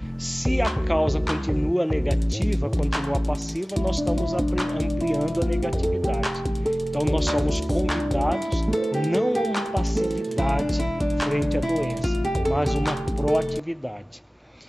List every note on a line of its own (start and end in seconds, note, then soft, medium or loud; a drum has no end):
0.00 0.43 F1 loud
0.45 0.75 D2 loud
0.45 kick loud
0.66 clap medium
0.76 1.06 D2 loud
0.76 kick medium
1.07 1.40 D2 loud
1.07 kick medium
1.28 clap loud
1.38 1.48 C2 loud
1.49 1.69 D2 loud
1.49 kick medium
1.90 2.10 D2 loud
1.90 kick medium
2.11 2.33 A1 loud
2.11 kick loud
2.11 closed hi-hat medium
2.22 closed hi-hat medium
2.31 2.41 A2 loud
2.31 closed hi-hat medium
2.42 2.64 A1 loud
2.42 kick loud
2.42 closed hi-hat medium
2.52 closed hi-hat medium
2.62 2.72 A2 loud
2.73 3.13 A1 loud
2.73 kick medium
2.73 closed hi-hat medium
2.83 closed hi-hat medium
2.94 clap loud
2.94 closed hi-hat medium
3.04 closed hi-hat medium
3.14 3.54 A1 loud
3.14 kick medium
3.14 closed hi-hat medium
3.25 closed hi-hat medium
3.35 closed hi-hat medium
3.42 closed hi-hat medium
3.49 closed hi-hat medium
3.56 closed hi-hat soft
3.63 closed hi-hat medium
3.69 closed hi-hat medium
3.76 4.06 E1 loud
3.76 3.94 E4 medium
3.76 kick loud
3.76 closed hi-hat medium
3.87 closed hi-hat medium
3.97 4.16 D4 medium
3.97 closed hi-hat medium
4.07 4.37 E1 loud
4.07 kick loud
4.07 closed hi-hat medium
4.17 4.36 E4 medium
4.17 closed hi-hat medium
4.38 4.78 E1 loud
4.38 4.97 D4 medium
4.38 kick medium
4.38 closed hi-hat medium
4.48 closed hi-hat medium
4.59 clap loud
4.59 closed hi-hat medium
4.69 closed hi-hat medium
4.80 5.39 E1 loud
4.80 kick medium
4.80 closed hi-hat medium
4.90 closed hi-hat medium
5.01 5.40 E4 medium
5.01 closed hi-hat medium
5.07 closed hi-hat medium
5.14 closed hi-hat medium
5.21 closed hi-hat soft
5.28 closed hi-hat medium
5.35 closed hi-hat medium
5.42 5.72 F1 loud
5.42 5.60 F4 medium
5.42 kick loud
5.42 closed hi-hat medium
5.53 closed hi-hat medium
5.62 5.81 G4 medium
5.62 closed hi-hat medium
5.73 6.03 F2 loud
5.73 kick loud
5.73 closed hi-hat medium
5.83 6.01 A4 medium
5.83 closed hi-hat medium
6.04 6.44 F1 loud
6.04 6.62 G4 medium
6.04 kick medium
6.04 closed hi-hat medium
6.14 closed hi-hat medium
6.24 clap loud
6.24 closed hi-hat medium
6.35 closed hi-hat medium
6.45 7.05 F1 loud
6.45 kick medium
6.45 closed hi-hat medium
6.55 closed hi-hat medium
6.65 7.05 A4 medium
6.65 closed hi-hat medium
6.73 closed hi-hat medium
6.80 closed hi-hat medium
6.87 closed hi-hat soft
6.93 closed hi-hat medium
7.00 closed hi-hat medium
7.07 7.37 D2 loud
7.07 7.26 D4 medium
7.07 kick loud
7.07 closed hi-hat medium
7.18 closed hi-hat medium
7.27 7.46 D4 medium
7.27 clap medium
7.27 closed hi-hat medium
7.38 7.68 D2 loud
7.38 kick loud
7.38 closed hi-hat medium
7.49 7.67 E4 medium
7.49 closed hi-hat soft
7.55 closed hi-hat medium
7.62 closed hi-hat medium
7.69 8.02 D2 loud
7.69 8.28 D4 medium
7.69 kick medium
7.69 open hi-hat medium
7.79 closed hi-hat medium
7.90 clap loud
7.90 closed hi-hat medium
8.00 8.10 C2 loud
8.00 closed hi-hat medium
8.11 8.31 D2 loud
8.11 kick medium
8.11 closed hi-hat medium
8.21 closed hi-hat medium
8.31 8.71 E4 medium
8.31 closed hi-hat soft
8.42 closed hi-hat medium
8.52 8.72 A1 loud
8.52 kick medium
8.52 closed hi-hat medium
8.62 closed hi-hat soft
8.68 9.92 A3 medium
8.68 9.94 E4 medium
8.73 8.91 A4 loud
8.73 9.95 B4 medium
8.73 closed hi-hat medium
8.77 9.97 C5 medium
8.84 closed hi-hat medium
8.94 9.12 G4 medium
8.94 closed hi-hat medium
9.04 closed hi-hat medium
9.14 9.32 A4 medium
9.14 closed hi-hat medium
9.35 9.93 G4 medium
9.35 closed hi-hat medium
9.45 closed hi-hat medium
9.55 clap loud
9.55 closed hi-hat medium
9.66 closed hi-hat medium
9.76 10.16 A1 loud
9.76 kick medium
9.76 closed hi-hat medium
9.87 closed hi-hat medium
9.95 10.37 A3 soft
9.95 10.38 E4 medium
9.95 10.36 A4 medium
9.95 10.39 B4 soft
9.95 closed hi-hat medium
10.00 10.40 C5 medium
10.00 closed hi-hat medium
10.11 closed hi-hat medium
10.18 closed hi-hat soft
10.24 closed hi-hat medium
10.31 closed hi-hat medium
10.38 10.68 E1 loud
10.38 10.56 E4 medium
10.38 kick loud
10.38 closed hi-hat medium
10.49 closed hi-hat medium
10.59 10.78 D4 medium
10.59 closed hi-hat medium
10.69 10.99 E1 loud
10.69 kick loud
10.69 closed hi-hat medium
10.79 10.98 E4 medium
10.79 closed hi-hat medium
11.00 11.40 E1 loud
11.00 11.59 D4 medium
11.00 kick loud
11.00 closed hi-hat medium
11.10 closed hi-hat medium
11.21 clap loud
11.21 closed hi-hat medium
11.31 closed hi-hat medium
11.42 12.01 E1 loud
11.42 kick medium
11.42 closed hi-hat medium
11.52 closed hi-hat medium
11.62 12.02 E4 medium
11.62 closed hi-hat medium
11.69 closed hi-hat medium
11.76 closed hi-hat medium
11.83 closed hi-hat soft
11.90 closed hi-hat medium
11.97 closed hi-hat medium
12.04 12.34 F1 loud
12.04 12.22 F4 medium
12.04 kick loud
12.04 closed hi-hat medium
12.15 closed hi-hat medium
12.24 12.43 G4 medium
12.24 closed hi-hat medium
12.35 12.65 F2 loud
12.35 kick loud
12.35 closed hi-hat medium
12.45 12.63 A4 medium
12.45 closed hi-hat medium
12.66 13.06 F1 loud
12.66 13.24 G4 medium
12.66 kick loud
12.66 closed hi-hat medium
12.76 closed hi-hat medium
12.87 clap loud
12.87 closed hi-hat medium
12.97 closed hi-hat medium
13.07 13.60 F1 loud
13.07 kick medium
13.07 closed hi-hat medium
13.18 closed hi-hat medium
13.28 13.60 A4 medium
13.28 closed hi-hat medium
13.35 closed hi-hat medium
13.42 closed hi-hat medium
13.49 closed hi-hat soft
13.56 closed hi-hat medium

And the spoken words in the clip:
Se a causa continua negativa, continua passiva, nós estamos ampliando a negatividade. Então, nós somos convidados não a uma passividade frente à doença, mas uma proatividade.